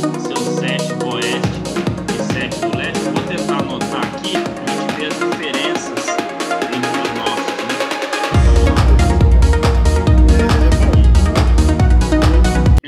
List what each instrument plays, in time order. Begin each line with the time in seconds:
0.03 analog synth pad D#3 F#3 B3 F#4, synth pluck D#4 D#5, synth arpeggio sound D#5, closed hi-hat
0.14 synth arpeggio sound F4, synth pluck B4, closed hi-hat
0.25 synth arpeggio sound F4, synth pluck B4, closed hi-hat
0.36 analog synth bass B1, analog synth pad D#3 F#3 B3 F#4, synth pluck B3 B4, synth arpeggio sound A#4, open hi-hat
0.47 analog synth bass B1, synth arpeggio sound D#4, synth pluck B4, closed hi-hat
0.57 synth arpeggio sound D#4, synth pluck B4, closed hi-hat
0.68 synth arpeggio sound D#5, closed hi-hat
0.79 analog synth bass F#1, synth pluck B4, synth arpeggio sound D#5, open hi-hat
0.90 analog synth pad D#3 F#3 B3 F#4, synth pluck B4, synth arpeggio sound D#5, closed hi-hat
1.00 synth arpeggio sound F4, synth pluck B4, closed hi-hat
1.11 analog synth pad D#3 F#3 B3 F#4, synth arpeggio sound F4, closed hi-hat
1.22 analog synth bass B1, analog synth pad D#3 F#3 B3 F#4, synth arpeggio sound A#4, synth pluck B4, open hi-hat
1.33 synth arpeggio sound G#4, synth pluck B4, closed hi-hat
1.44 analog synth pad D#3 G#3 C#4 F4, synth arpeggio sound D#4, synth pluck G#4 G#5, kick, snare, closed hi-hat, riser
1.54 analog synth pad D#3 G#3 C#4 F4, synth arpeggio sound C#4, synth pluck C#5, closed hi-hat
1.65 analog synth bass C#2, synth arpeggio sound D#4, synth pluck C#5, open hi-hat
1.76 analog synth pad D#3 G#3 C#4 F4, synth pluck F4 F5, synth arpeggio sound D#5, snare, closed hi-hat
1.87 synth arpeggio sound D#4, synth pluck C#5, kick, closed hi-hat
1.97 synth arpeggio sound D#3, synth pluck C#5, closed hi-hat
2.08 analog synth bass C#2, analog synth pad D#3 G#3 C#4 F4, synth pluck G#4 G#5, synth arpeggio sound A#4, snare, open hi-hat
2.19 analog synth bass C#2, synth arpeggio sound D#4, synth pluck C#5, closed hi-hat
2.30 synth arpeggio sound D#4, synth pluck G#4 G#5, kick, snare, closed hi-hat
2.41 synth arpeggio sound C#4, synth pluck C#5, closed hi-hat
2.51 analog synth bass C#2, synth arpeggio sound D#4, synth pluck C#5, open hi-hat
2.62 analog synth pad D#3 G#3 C#4 F4, synth pluck F4 F5, synth arpeggio sound D#5, closed hi-hat
2.73 synth arpeggio sound D#4, synth pluck C#5, kick, closed hi-hat
2.84 synth arpeggio sound D#3, analog synth pad D#3 G#3 C#4 F4, synth pluck C#5, closed hi-hat
2.95 analog synth bass C#2, analog synth pad D#3 G#3 C#4 F4, synth pluck G#4 G#5, synth arpeggio sound A#4, snare, open hi-hat
3.05 synth arpeggio sound D#4, synth pluck C#5, closed hi-hat
3.16 analog synth pad D#3 G#3 C#4 F4, synth arpeggio sound D#4, synth pluck G#4 G#5, kick, snare, closed hi-hat
3.27 analog synth pad D#3 G#3 C#4 F4, synth arpeggio sound C#4, synth pluck C#5, closed hi-hat
3.38 analog synth bass C#2, synth arpeggio sound D#4, synth pluck C#5, open hi-hat
3.49 analog synth pad D#3 G#3 C#4 F4, synth pluck F4 F5, synth arpeggio sound D#5, closed hi-hat
3.59 synth arpeggio sound D#4, synth pluck C#5, kick, closed hi-hat
3.70 synth arpeggio sound D#3, synth pluck C#5, closed hi-hat
3.81 analog synth bass C#2, analog synth pad D#3 G#3 C#4 F4, synth pluck G#4 G#5, synth arpeggio sound A#4, kick, snare, open hi-hat
3.92 analog synth bass C#2, synth arpeggio sound D#4, synth pluck C#5, closed hi-hat
4.03 synth arpeggio sound D#4, synth pluck G#4 G#5, kick, snare, closed hi-hat
4.13 synth arpeggio sound C#4, synth pluck C#5, closed hi-hat
4.24 analog synth bass C#2, synth arpeggio sound D#4, synth pluck C#5, open hi-hat
4.35 analog synth pad D#3 G#3 C#4 F4, synth pluck F4 F5, synth arpeggio sound D#5, snare, closed hi-hat
4.46 synth arpeggio sound D#4, synth pluck C#5, kick, closed hi-hat
4.57 analog synth pad D#3 G#3 C#4 F4, synth arpeggio sound D#3, synth pluck C#5, closed hi-hat
4.67 analog synth bass C#2, analog synth pad D#3 G#3 C#4 F4, synth pluck G#4 G#5, synth arpeggio sound A#4, snare, open hi-hat
4.78 synth arpeggio sound D#4, synth pluck C#5, closed hi-hat
4.89 analog synth pad C#3 F3 A#3 F4, synth arpeggio sound D#4, synth pluck G#4 G#5, kick, snare, closed hi-hat
5.00 analog synth pad C#3 F3 A#3 F4, synth arpeggio sound C#4, synth pluck C#5, closed hi-hat
5.11 analog synth bass A#1, synth arpeggio sound D#4, synth pluck C#5, snare, open hi-hat
5.21 analog synth pad C#3 F3 A#3 F4, synth pluck F4 F5, synth arpeggio sound D#5, closed hi-hat
5.32 synth arpeggio sound D#4, synth pluck G#4 G#5, kick, snare, closed hi-hat
5.43 synth arpeggio sound C#4, synth pluck C#5, closed hi-hat
5.54 analog synth bass A#1, analog synth pad C#3 F3 A#3 F4, synth arpeggio sound D#4, synth pluck C#5, snare, open hi-hat
5.64 analog synth bass A#1, synth pluck F4 F5, synth arpeggio sound D#5, closed hi-hat
5.75 synth arpeggio sound D#4, synth pluck G#4 G#5, kick, snare, closed hi-hat
5.86 synth arpeggio sound C#4, synth pluck C#5, closed hi-hat
5.97 analog synth bass A#1, synth arpeggio sound D#4, synth pluck C#5, snare, open hi-hat
6.08 analog synth pad C#3 F3 A#3 F4, synth pluck F4 F5, synth arpeggio sound D#5, closed hi-hat
6.18 synth arpeggio sound D#4, synth pluck G#4 G#5, kick, snare, closed hi-hat
6.29 analog synth pad C#3 F3 A#3 F4, synth arpeggio sound C#4, synth pluck C#5, closed hi-hat
6.40 analog synth bass A#1, analog synth pad C#3 F3 A#3 F4, synth arpeggio sound D#4, synth pluck C#5, snare, open hi-hat
6.51 synth pluck F4 F5, synth arpeggio sound D#5, closed hi-hat
6.62 analog synth pad C#3 F3 A#3 F4, synth arpeggio sound D#4, synth pluck G#4 G#5, kick, snare, closed hi-hat
6.72 analog synth pad C#3 F3 A#3 F4, synth arpeggio sound C#4, synth pluck C#5, snare, closed hi-hat
6.83 analog synth bass A#1, synth arpeggio sound D#4, synth pluck G#4 G#5, snare, open hi-hat
6.94 analog synth pad C#3 F3 A#3 F4, synth arpeggio sound C#4, synth pluck C#5, snare, closed hi-hat
7.05 synth arpeggio sound D#4, synth pluck G#4 G#5, kick, snare, closed hi-hat
7.16 synth arpeggio sound C#4, synth pluck C#5, snare, closed hi-hat
7.26 analog synth bass A#1, analog synth pad C#3 F3 A#3 F4, synth arpeggio sound D#4, synth pluck G#4 G#5, kick, snare, open hi-hat
7.37 synth arpeggio sound C#4, synth pluck C#5, snare, closed hi-hat
7.48 synth arpeggio sound D#4, synth pluck G#4 G#5, kick, snare, closed hi-hat
7.59 synth arpeggio sound C#4, synth pluck C#5, snare, closed hi-hat
7.70 analog synth bass A#1, synth arpeggio sound D#4, synth pluck G#4 G#5, snare, open hi-hat
7.80 analog synth pad C#3 F3 A#3 F4, synth arpeggio sound C#4, synth pluck C#5, snare, closed hi-hat
7.91 synth arpeggio sound D#4, synth pluck G#4 G#5, kick, snare, closed hi-hat
8.02 analog synth pad C#3 F3 A#3 F4, synth arpeggio sound C#4, synth pluck C#5, snare, closed hi-hat
8.13 analog synth bass A#1, analog synth pad C#3 F3 A#3 F4, synth arpeggio sound D#4, synth pluck G#4 G#5, snare, open hi-hat
8.23 synth arpeggio sound C#4, synth pluck C#5, snare, closed hi-hat
8.34 analog synth pad D#3 F#3 A#3 F4, synth arpeggio sound D#4, synth pluck F4 F5, kick, closed hi-hat, crash, impact
8.45 analog synth pad D#3 F#3 A#3 F4, synth arpeggio sound D#4, synth pluck A#4, closed hi-hat
8.56 analog synth bass D#2, synth arpeggio sound C#4, synth pluck A#4, open hi-hat
8.67 analog synth pad D#3 F#3 A#3 F4, synth pluck C#4 C#5, synth arpeggio sound D#4, closed hi-hat
8.77 synth arpeggio sound F#4, synth pluck A#4, kick, clap, closed hi-hat
8.88 synth arpeggio sound D#4, synth pluck A#4, closed hi-hat
8.99 analog synth bass D#2, analog synth pad D#3 F#3 A#3 F4, synth pluck F4 F5, synth arpeggio sound D#5, open hi-hat
9.10 analog synth bass D#2, synth arpeggio sound C#4, synth pluck A#4, closed hi-hat
9.21 synth pluck A#4, kick, closed hi-hat
9.31 synth arpeggio sound D#4, closed hi-hat
9.42 analog synth bass D#2, synth arpeggio sound C#4, synth pluck A#4, open hi-hat
9.53 analog synth pad D#3 F#3 A#3 F4, synth arpeggio sound D#4, synth pluck A#4, closed hi-hat
9.64 synth arpeggio sound D#4, synth pluck A#4, kick, clap, closed hi-hat
9.75 analog synth pad D#3 F#3 A#3 F4, synth arpeggio sound D#4, closed hi-hat
9.85 analog synth bass D#2, analog synth pad D#3 F#3 A#3 F4, synth pluck A#4, synth arpeggio sound D#5, open hi-hat
9.96 synth arpeggio sound C#4, synth pluck A#4, closed hi-hat
10.07 analog synth pad D#3 F#3 A#3 F4, synth arpeggio sound D#4, synth pluck D#4 D#5, kick, closed hi-hat
10.18 analog synth pad D#3 F#3 A#3 F4, synth pluck D#4, synth arpeggio sound D#4, closed hi-hat
10.28 analog synth bass D#2, synth arpeggio sound C#4, synth pluck D#4, open hi-hat
10.39 analog synth pad D#3 F#3 A#3 F4, synth pluck A#3 A#4, synth arpeggio sound D#4, closed hi-hat
10.50 synth pluck D#4, synth arpeggio sound D#4, kick, clap, closed hi-hat
10.61 synth arpeggio sound D#4, synth pluck D#4, closed hi-hat
10.72 analog synth bass D#2, analog synth pad D#3 F#3 A#3 F4, synth pluck D#4 D#5, synth arpeggio sound D#5, kick, open hi-hat
10.82 analog synth bass D#2, synth arpeggio sound C#4, synth pluck D#4, closed hi-hat
10.93 synth pluck D#4, synth arpeggio sound D#4, kick, closed hi-hat
11.04 synth arpeggio sound G#4, closed hi-hat
11.15 analog synth bass D#2, synth arpeggio sound C#4, synth pluck D#4, open hi-hat
11.26 analog synth pad D#3 F#3 A#3 F4, synth arpeggio sound A#3, synth pluck D#4, closed hi-hat
11.36 synth pluck D#4, synth arpeggio sound F#4, kick, clap, closed hi-hat
11.47 analog synth pad D#3 F#3 A#3 F4, synth arpeggio sound D#4, closed hi-hat
11.58 analog synth bass D#2, synth arpeggio sound D#3, analog synth pad D#3 F#3 A#3 F4, synth pluck D#4, open hi-hat
11.69 synth arpeggio sound D#4, synth pluck D#4, closed hi-hat
11.79 analog synth pad D#3 F#3 B3 F#4, synth arpeggio sound D#4, synth pluck F#4 F#5, kick, closed hi-hat
11.90 analog synth pad D#3 F#3 B3 F#4, synth arpeggio sound D#4, synth pluck B4, closed hi-hat
12.01 analog synth bass B1, synth arpeggio sound C#4, synth pluck B4, open hi-hat
12.12 analog synth pad D#3 F#3 B3 F#4, synth arpeggio sound D#4, synth pluck D#4 D#5, closed hi-hat
12.23 synth arpeggio sound F#4, synth pluck B4, kick, clap, closed hi-hat
12.33 synth arpeggio sound D#4, synth pluck B4, closed hi-hat
12.44 analog synth bass B1, analog synth pad D#3 F#3 B3 F#4, synth pluck F#4 F#5, synth arpeggio sound D#5, open hi-hat
12.55 analog synth bass B1, synth arpeggio sound C#4, synth pluck B4, closed hi-hat
12.66 synth pluck B4, kick, closed hi-hat